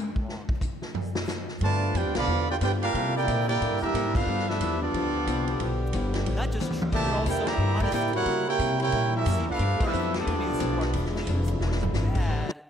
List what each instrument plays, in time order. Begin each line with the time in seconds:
0.16 kick
0.29 snare
0.49 kick
0.61 kick, hi-hat pedal
0.82 snare
0.95 floor tom
1.15 snare
1.28 snare, hi-hat pedal
1.48 snare
1.60 upright bass G2, hollow-body jazz guitar G2 F3 B3 E4, trombone section D3 F3 G3 A3 B3 F4, trumpet section F4 B4 D5 A5, kick, ride
1.94 upright bass F2, hollow-body jazz guitar G2 F3 B3 E4, trombone section B3 D4 G4, trumpet section F4 B4 D5 G5, kick, hi-hat pedal, ride
2.04 upright bass D2
2.14 upright bass B1, trombone section D3 F3 B3, trumpet section A4 D5 F5 B5, snare, ride
2.27 upright bass E2, hollow-body jazz guitar G2 F3 B3 E4
2.49 trombone section B3 D4 G4, trumpet section F4 B4 D5 G5
2.61 upright bass G2, hollow-body jazz guitar G2 F3 B3 E4, trombone section B3 D4 G4, trumpet section F4 B4 D5 G5, kick, hi-hat pedal, ride
2.82 trombone section G3 A#3 F4, trumpet section D4 G4 A#4 F5, ride
2.92 upright bass C3, hollow-body jazz guitar C3 A#3, trombone section D3 A#3 E4, kick, ride
2.96 hollow-body jazz guitar E4 A4
3.16 trombone section A#3 E4 G4, trumpet section E4 A#4 D5 G5
3.28 upright bass A#2, hollow-body jazz guitar C3 A#3 E4 A4, kick, hi-hat pedal, ride
3.48 trombone section A#3 E4 G4, trumpet section E4 A#4 D5 G5, ride
3.61 upright bass A2, hollow-body jazz guitar C3 A#3 E4 A4, kick, ride
3.71 upright bass G2
3.81 upright bass E2, trombone section G3 A#3 E4, trumpet section D4 G4 A#4 E5
3.94 upright bass G#2, hollow-body jazz guitar C3 A#3 E4 A4, kick, hi-hat pedal, ride
4.14 trombone section B3 D4 F4, trumpet section D4 A4 B4 F5, kick, crash
4.26 upright bass G2, hollow-body jazz guitar G2 F3 B3 E4, trombone section D3 B3 G4
4.39 snare
4.46 trombone section F3 B3 E4, trumpet section D4 A4 B4 E5, snare
4.60 upright bass E2, hollow-body jazz guitar G2 F3 B3 E4, kick, hi-hat pedal, ride
4.79 trombone section F3 B3 D4, trumpet section B3 F4 A4 D5
4.94 upright bass D2, hollow-body jazz guitar G2 F3 B3 E4, kick, ride
5.26 upright bass C2, hollow-body jazz guitar G2 F3 B3 E4, kick, hi-hat pedal, ride
5.48 ride
5.60 upright bass B1, hollow-body jazz guitar G2 F3 B3 E4, kick, ride
5.93 upright bass G1, hollow-body jazz guitar G2 F3 B3 E4, kick, hi-hat pedal, ride
6.14 snare, ride
6.26 upright bass A1, hollow-body jazz guitar G2 F3 B3 E4, kick, ride
6.59 upright bass D2, hollow-body jazz guitar G2 F3 B3 E4, hi-hat pedal, mid tom
6.70 mid tom
6.82 mid tom
6.91 upright bass C2, trombone section A#2 D3 E3 A3 E4, hollow-body jazz guitar C3 A#3 E4 A4, trumpet section G4 D5 E5 A5, kick, crash
7.26 upright bass E2, hollow-body jazz guitar C3 A#3 E4 A4, trombone section A#3 E4 G4, trumpet section E4 A#4 D5 G5, kick, hi-hat pedal, ride
7.47 trombone section E3 G3 A#3, trumpet section G4 D5 E5 A#5, snare, ride
7.58 upright bass G2, hollow-body jazz guitar C3 A#3 E4
7.62 hollow-body jazz guitar A4
7.80 trombone section A#3 E4 G4, trumpet section E4 A#4 D5 G5, kick, ride
7.91 upright bass A2, hollow-body jazz guitar C3 A#3 E4 A4, trombone section A#3 E4 G4, trumpet section E4 A#4 D5 G5, kick, hi-hat pedal, ride
8.13 trombone section G3 A#3 F#4, trumpet section E4 A#4 C#5 F#5, ride
8.26 trombone section A#2 G3, upright bass C#3, hollow-body jazz guitar C#3 G3 A#3 E4, kick, ride
8.46 trombone section A#3 E4 G4, trumpet section E4 A#4 C#5 G5
8.59 upright bass C3, hollow-body jazz guitar C#3 G3 A#3 E4, kick, hi-hat pedal, ride
8.78 trombone section A#3 E4 G4, trumpet section E4 A#4 C#5 G5, ride
8.92 upright bass A#2, hollow-body jazz guitar C#3 G3 A#3 E4, kick, ride
9.14 trombone section G3 A#3 E4, trumpet section C#4 G4 A#4 E5
9.26 upright bass F#2, hollow-body jazz guitar C#3 G3 A#3 E4, kick, hi-hat pedal, ride
9.37 upright bass E2
9.46 upright bass C#2, trombone section B3 D4 F4, trumpet section D4 A4 B4 F5
9.59 upright bass G2, hollow-body jazz guitar G2 F3 B3 E4, trombone section F3 A3 B3 G4, kick, ride
9.80 trombone section F3 B3 E4, muted upright bass stroke, kick, crash
9.85 trumpet section D4 A4 B4 E5
9.93 upright bass F2, hollow-body jazz guitar G2 F3 B3 E4, hi-hat pedal
10.14 trombone section F3 B3 D4, snare, ride
10.19 trumpet section B3 F4 A4 D5
10.27 upright bass E2, hollow-body jazz guitar G2 F3 B3 E4, kick, ride
10.39 upright bass D2
10.50 upright bass B1
10.60 upright bass B1, hollow-body jazz guitar G2 F3 B3 E4, kick, hi-hat pedal, ride
10.81 snare, ride
10.93 upright bass E1, trombone section D3 F3 G#3 E4, hollow-body jazz guitar E3 G#3 D4 F4, kick, ride
11.05 snare
11.16 snare
11.27 upright bass F1, hollow-body jazz guitar E3 G#3 D4 F4, kick, hi-hat pedal, ride
11.48 ride
11.60 upright bass E1, hollow-body jazz guitar E3 G#3 D4 F4, snare
11.71 snare
11.83 floor tom
11.93 upright bass G#1, hollow-body jazz guitar E3 G#3 D4 F4, snare, hi-hat pedal
12.15 kick, crash
12.27 upright bass A1, hollow-body jazz guitar A2 G3 C4 E4, trombone section E3 G3 A3, kick
12.48 muted upright bass stroke